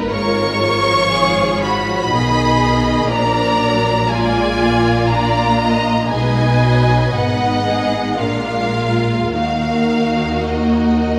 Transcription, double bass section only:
0, 0, Header, 1, 2, 480
1, 0, Start_track
1, 0, Tempo, 993377
1, 57, Time_signature, 3, 2, 24, 8
1, 1496, Tempo, 1013514
1, 3416, Tempo, 1050788
1, 3896, Tempo, 1151631
1, 5140, End_track
2, 0, Start_track
2, 0, Title_t, "Double bass section"
2, 0, Program_c, 0, 48
2, 0, Note_on_c, 0, 31, 45
2, 54, Note_on_c, 0, 32, 57
2, 57, Note_off_c, 0, 31, 0
2, 1000, Note_off_c, 0, 32, 0
2, 1017, Note_on_c, 0, 35, 48
2, 1484, Note_off_c, 0, 35, 0
2, 1490, Note_on_c, 0, 34, 53
2, 2908, Note_off_c, 0, 34, 0
2, 2929, Note_on_c, 0, 35, 48
2, 3407, Note_off_c, 0, 35, 0
2, 3418, Note_on_c, 0, 32, 45
2, 3888, Note_off_c, 0, 32, 0
2, 3894, Note_on_c, 0, 34, 43
2, 4364, Note_on_c, 0, 39, 43
2, 4366, Note_off_c, 0, 34, 0
2, 5140, Note_off_c, 0, 39, 0
2, 5140, End_track
0, 0, End_of_file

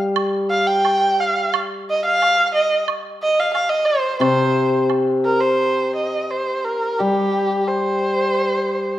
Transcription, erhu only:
0, 0, Header, 1, 2, 480
1, 0, Start_track
1, 0, Tempo, 687285
1, 105, Time_signature, 2, 2, 24, 8
1, 1544, Tempo, 664452
1, 2984, Tempo, 700935
1, 4904, Tempo, 683371
1, 6295, End_track
2, 0, Start_track
2, 0, Title_t, "Erhu"
2, 0, Program_c, 0, 110
2, 351, Note_on_c, 0, 77, 87
2, 466, Note_on_c, 0, 79, 92
2, 477, Note_off_c, 0, 77, 0
2, 836, Note_on_c, 0, 77, 78
2, 846, Note_off_c, 0, 79, 0
2, 1072, Note_off_c, 0, 77, 0
2, 1326, Note_on_c, 0, 75, 82
2, 1428, Note_off_c, 0, 75, 0
2, 1434, Note_on_c, 0, 77, 102
2, 1766, Note_off_c, 0, 77, 0
2, 1784, Note_on_c, 0, 75, 84
2, 2009, Note_off_c, 0, 75, 0
2, 2278, Note_on_c, 0, 75, 90
2, 2402, Note_on_c, 0, 77, 90
2, 2412, Note_off_c, 0, 75, 0
2, 2499, Note_off_c, 0, 77, 0
2, 2503, Note_on_c, 0, 77, 83
2, 2614, Note_on_c, 0, 75, 82
2, 2625, Note_off_c, 0, 77, 0
2, 2731, Note_on_c, 0, 72, 78
2, 2742, Note_off_c, 0, 75, 0
2, 2970, Note_off_c, 0, 72, 0
2, 2975, Note_on_c, 0, 72, 81
2, 3422, Note_off_c, 0, 72, 0
2, 3698, Note_on_c, 0, 70, 73
2, 3809, Note_on_c, 0, 72, 74
2, 3819, Note_off_c, 0, 70, 0
2, 4179, Note_off_c, 0, 72, 0
2, 4184, Note_on_c, 0, 75, 59
2, 4424, Note_on_c, 0, 72, 62
2, 4434, Note_off_c, 0, 75, 0
2, 4654, Note_on_c, 0, 70, 67
2, 4664, Note_off_c, 0, 72, 0
2, 4888, Note_on_c, 0, 67, 75
2, 4898, Note_off_c, 0, 70, 0
2, 5376, Note_on_c, 0, 72, 68
2, 5387, Note_off_c, 0, 67, 0
2, 6295, Note_off_c, 0, 72, 0
2, 6295, End_track
0, 0, End_of_file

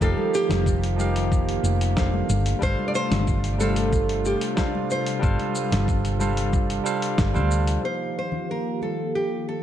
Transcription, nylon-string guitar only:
0, 0, Header, 1, 2, 480
1, 0, Start_track
1, 0, Tempo, 652174
1, 9, Time_signature, 4, 2, 24, 8
1, 7083, End_track
2, 0, Start_track
2, 0, Title_t, "Nylon-string guitar"
2, 0, Program_c, 0, 24
2, 15, Note_on_c, 0, 69, 116
2, 254, Note_off_c, 0, 69, 0
2, 257, Note_on_c, 0, 67, 105
2, 1663, Note_off_c, 0, 67, 0
2, 1937, Note_on_c, 0, 72, 124
2, 2115, Note_off_c, 0, 72, 0
2, 2118, Note_on_c, 0, 74, 89
2, 2168, Note_off_c, 0, 74, 0
2, 2172, Note_on_c, 0, 72, 113
2, 2650, Note_off_c, 0, 72, 0
2, 2653, Note_on_c, 0, 69, 96
2, 3137, Note_on_c, 0, 67, 94
2, 3145, Note_off_c, 0, 69, 0
2, 3617, Note_on_c, 0, 72, 96
2, 3627, Note_off_c, 0, 67, 0
2, 5263, Note_off_c, 0, 72, 0
2, 5777, Note_on_c, 0, 72, 95
2, 6016, Note_off_c, 0, 72, 0
2, 6025, Note_on_c, 0, 72, 86
2, 6260, Note_off_c, 0, 72, 0
2, 6263, Note_on_c, 0, 70, 81
2, 6492, Note_off_c, 0, 70, 0
2, 6495, Note_on_c, 0, 69, 79
2, 6734, Note_off_c, 0, 69, 0
2, 6737, Note_on_c, 0, 67, 75
2, 6979, Note_off_c, 0, 67, 0
2, 6982, Note_on_c, 0, 69, 79
2, 7083, Note_off_c, 0, 69, 0
2, 7083, End_track
0, 0, End_of_file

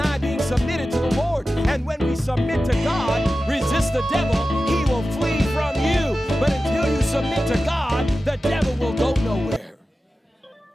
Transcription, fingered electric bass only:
0, 0, Header, 1, 2, 480
1, 0, Start_track
1, 0, Key_signature, 3, "major"
1, 0, Tempo, 537153
1, 510, Time_signature, 4, 2, 24, 8
1, 8545, End_track
2, 0, Start_track
2, 0, Title_t, "Fingered electric bass"
2, 0, Program_c, 0, 33
2, 39, Note_on_c, 0, 37, 85
2, 268, Note_off_c, 0, 37, 0
2, 353, Note_on_c, 0, 30, 86
2, 513, Note_off_c, 0, 30, 0
2, 513, Note_on_c, 0, 28, 88
2, 744, Note_off_c, 0, 28, 0
2, 833, Note_on_c, 0, 28, 81
2, 953, Note_off_c, 0, 28, 0
2, 992, Note_on_c, 0, 32, 77
2, 1224, Note_off_c, 0, 32, 0
2, 1309, Note_on_c, 0, 32, 83
2, 1430, Note_off_c, 0, 32, 0
2, 1475, Note_on_c, 0, 38, 77
2, 1706, Note_off_c, 0, 38, 0
2, 1787, Note_on_c, 0, 38, 73
2, 1909, Note_off_c, 0, 38, 0
2, 1947, Note_on_c, 0, 32, 77
2, 2181, Note_off_c, 0, 32, 0
2, 2266, Note_on_c, 0, 32, 77
2, 2388, Note_off_c, 0, 32, 0
2, 2435, Note_on_c, 0, 33, 80
2, 2665, Note_off_c, 0, 33, 0
2, 2748, Note_on_c, 0, 33, 80
2, 2869, Note_off_c, 0, 33, 0
2, 2910, Note_on_c, 0, 37, 86
2, 3142, Note_off_c, 0, 37, 0
2, 3226, Note_on_c, 0, 37, 80
2, 3348, Note_off_c, 0, 37, 0
2, 3388, Note_on_c, 0, 31, 86
2, 3620, Note_off_c, 0, 31, 0
2, 3700, Note_on_c, 0, 31, 77
2, 3824, Note_off_c, 0, 31, 0
2, 3866, Note_on_c, 0, 37, 82
2, 4099, Note_off_c, 0, 37, 0
2, 4184, Note_on_c, 0, 37, 84
2, 4306, Note_off_c, 0, 37, 0
2, 4346, Note_on_c, 0, 33, 84
2, 4579, Note_off_c, 0, 33, 0
2, 4652, Note_on_c, 0, 33, 76
2, 4778, Note_off_c, 0, 33, 0
2, 4826, Note_on_c, 0, 37, 91
2, 5059, Note_off_c, 0, 37, 0
2, 5140, Note_on_c, 0, 37, 84
2, 5263, Note_off_c, 0, 37, 0
2, 5304, Note_on_c, 0, 31, 83
2, 5537, Note_off_c, 0, 31, 0
2, 5614, Note_on_c, 0, 31, 72
2, 5739, Note_off_c, 0, 31, 0
2, 5783, Note_on_c, 0, 37, 84
2, 6017, Note_off_c, 0, 37, 0
2, 6093, Note_on_c, 0, 37, 79
2, 6219, Note_off_c, 0, 37, 0
2, 6266, Note_on_c, 0, 33, 88
2, 6499, Note_off_c, 0, 33, 0
2, 6574, Note_on_c, 0, 33, 86
2, 6699, Note_off_c, 0, 33, 0
2, 6742, Note_on_c, 0, 37, 83
2, 6976, Note_off_c, 0, 37, 0
2, 7052, Note_on_c, 0, 37, 88
2, 7178, Note_off_c, 0, 37, 0
2, 7227, Note_on_c, 0, 31, 80
2, 7459, Note_off_c, 0, 31, 0
2, 7538, Note_on_c, 0, 31, 73
2, 7662, Note_off_c, 0, 31, 0
2, 7703, Note_on_c, 0, 37, 84
2, 7937, Note_off_c, 0, 37, 0
2, 8019, Note_on_c, 0, 37, 77
2, 8143, Note_off_c, 0, 37, 0
2, 8188, Note_on_c, 0, 33, 89
2, 8421, Note_off_c, 0, 33, 0
2, 8502, Note_on_c, 0, 33, 75
2, 8545, Note_off_c, 0, 33, 0
2, 8545, End_track
0, 0, End_of_file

